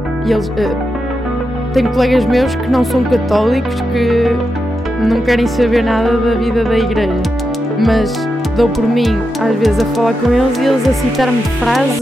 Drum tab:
HH |----------------|----------------|----------------|xxx---x-x-x-x-x-|
BD |----------------|----------------|----------------|o---o---o---o---|

HH |xxx---x-x-x-x-x-|
BD |o---o---o---o---|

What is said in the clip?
eles, uh, tenho colegas meus que não são católicos, que não querem saber nada da vida da igreja, mas dou por mim, às vezes, a falar com eles e eles a citar-me frases